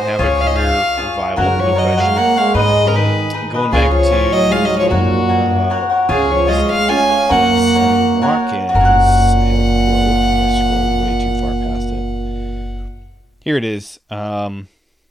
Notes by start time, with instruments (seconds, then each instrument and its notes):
Already playing: violin C5
0.01 cavaquinho G#4 C5 D#5
0.19 upright bass C#2, cavaquinho F4 G#4 C#5 F5, violin C#5
0.41 violin F5
0.47 violin D#5
0.55 cavaquinho F4 G#4, violin F5
0.60 cavaquinho C#5 F5
0.97 cavaquinho F4 G#4 C#5 F5
1.36 upright bass F#2, trombone C#3, cavaquinho F#4 A#4 C#5 F#5, violin A#4
1.59 trombone F3, violin C#5
1.75 trombone F#3, cavaquinho F#4 A#4 C#5 F#5, violin D#5
1.97 trombone G#3, cavaquinho A#4 C#5 F#5, violin F5
2.15 trombone A#3, cavaquinho F#4 A#4 C#5 F#5, violin F#5
2.36 trombone G#3, cavaquinho A#4 C#5 F#5, violin F5
2.54 upright bass G#2, trombone G#3, cavaquinho D#4 G#4 B4 D#5, violin D#5
2.87 trombone C#3, violin A#4
2.93 trombone D#3, cavaquinho D#4 G#4 B4 D#5, violin B4
3.33 cavaquinho D#4 G#4 B4 D#5
3.54 cavaquinho G#4 B4 D#5
3.71 upright bass C#2, trombone C#3, cavaquinho F4 G#4 C#5 F5, violin G#4
3.91 trombone F3, violin C#5
4.12 cavaquinho F4 G#4 C#5 F5
4.32 trombone F#3, violin D#5
4.50 trombone G#3, cavaquinho F4 G#4 C#5 F5, violin F5
4.65 trombone F#3, violin D#5
4.79 trombone F3, violin C#5
4.90 upright bass F#2, trombone A#2, cavaquinho F#4 A#4 C#5 F#5, violin F#4
5.28 cavaquinho F#4 A#4 C#5 F#5
5.70 cavaquinho F#4 A#4 C#5 F#5
5.90 cavaquinho A#4 C#5 F#5
6.09 upright bass C#2, cavaquinho F4 G#4 C#5 F5, violin G#4
6.13 trombone C#3
6.31 trombone F3, violin C#5
6.47 cavaquinho F4 G#4 C#5 F5, violin D#5
6.51 trombone G#3
6.72 trombone G#3, violin F5
6.89 trombone C#4, cavaquinho F4 G#4 C#5 F5, violin G#5
7.09 cavaquinho G#4 C#5 F5
7.29 upright bass F#2, trombone A#3, cavaquinho F#4 A#4 C#5 F#5, violin F#5
7.74 cavaquinho F#4 A#4 C#5 F#5
8.21 cavaquinho F#4 A#4 C#5 F#5
8.69 cavaquinho F#4
8.73 upright bass F#1, trombone A#2, cavaquinho A#4, violin F#5
8.81 cavaquinho C#5
8.85 cavaquinho F#5